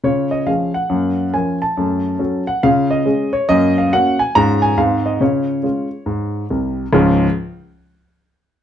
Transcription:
X:1
M:4/4
L:1/8
Q:"Swing" 1/4=139
K:Db
V:1 name="Grand piano"
d e f g3 a =a- | =a3 g f e2 d | e f g a b a f e | d6 z2 |
[D,,A,,F,A,DF] z6 z |]
V:2 name="Grand piano"
[D,F]2 [F,DA]2 [G,,B,]2 [F,DB]2 | [G,,=A,]2 [G,D=A]2 [D,F]2 [_A,D_A]2 | [G,,B,]2 [B,DG]2 [A,,A,DF]2 [A,,A,CE]2 | [D,F]2 [A,DF]2 A,,2 [C,,C,]2 |
z8 |]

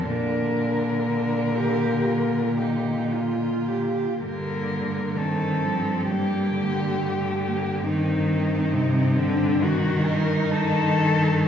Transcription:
X:1
M:4/4
L:1/8
Q:1/4=64
K:Bb
V:1 name="Cello"
B4- B G F2 | [K:Gm] B2 A2 G4 | E3 D ^F B A2 |]
V:2 name="Cello"
D2 D G F E F G | [K:Gm] B,2 C2 B,2 A, B, | C4 E4 |]
V:3 name="Cello" clef=bass
D,8 | [K:Gm] D,2 E, F, G, D,3 | E,2 C, D, E,2 E,2 |]
V:4 name="Cello" clef=bass
B,,8 | [K:Gm] G,,8 | G,,8 |]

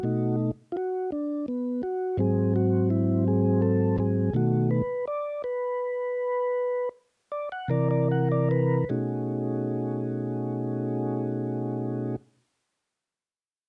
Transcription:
X:1
M:12/8
L:1/16
Q:3/8=53
K:Bmix
V:1 name="Tonewheel organ"
F2 z2 [^EF]2 =D2 B,2 F2 G2 F2 =E2 G2 A2 G2 | F2 B2 =d2 B8 z2 d f d d f d B2 | [B,,A,CDFG]24 |]
V:2 name="Tonewheel organ" clef=bass
[B,,A,D]2 z8 z2 [G,,F,^B,]8- [G,,F,B,]2 [G,,F,B,]2 | [B,,D,A,]2 z16 [=C,E,_B]6 | z24 |]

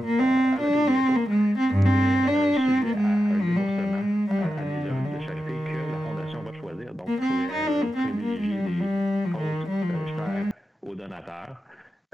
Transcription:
X:1
M:3/4
L:1/16
Q:1/4=104
K:Eb
V:1 name="Cello" clef=bass
B, C3 D2 C2 B, A,2 C | G,, C3 D2 C2 B, A,3 | F, G,3 A,2 G, E, D,2 C, D, | E,8- E,2 z2 |
B, C2 E D B, C A, B, A, G, F, | G,3 F, E,2 G, F, E,2 G, A, |]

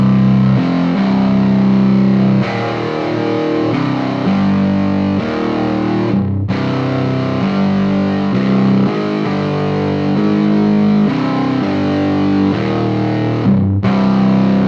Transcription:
X:1
M:4/4
L:1/8
Q:"Swing" 1/4=65
K:Cm
V:1 name="Distorted electric guitar" clef=bass
[C,,G,,C,] [F,,C,F,] [C,,G,,C,]3 [E,,B,,E,]3 | [C,,G,,C,] [G,,D,G,]2 [E,,B,,E,]2 [C,,G,,] [C,,G,,C,]2 | [G,,D,G,]2 [C,,G,,C,] [A,,E,A,] [G,,D,G,]2 [A,,E,A,]2 | [C,,G,,C,] [G,,D,G,]2 [E,,B,,E,]2 [C,,G,,] [C,,G,,C,]2 |]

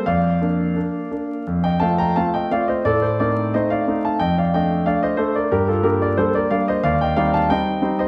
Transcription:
X:1
M:4/4
L:1/16
Q:1/4=90
K:Bb
V:1 name="Grand piano"
[df]8- [df] [eg] [fa] [gb] [fa] [eg] [df] [ce] | [Ad] [Ac] [Bd]2 [ce] [df]2 [fa] [eg] [df] [eg]2 [df] [ce] [Ac] [Bd] | [GB] [FA] [GB] [Bd] [Ac] [Bd] [df] [ce] [df] [eg] [df] [fa] [eg]3 [ce] |]
V:2 name="Grand piano"
F,,2 [B,D]2 [B,D]2 [B,D]2 F,,2 [A,CF]2 [A,CF]2 [A,CF]2 | A,,2 [A,CE]2 [A,CE]2 [A,CE]2 F,,2 [A,D]2 [A,D]2 [A,D]2 | G,,2 [G,B,D]2 [G,B,D]2 [G,B,D]2 E,,2 [G,CE]2 [G,CE]2 [G,CE]2 |]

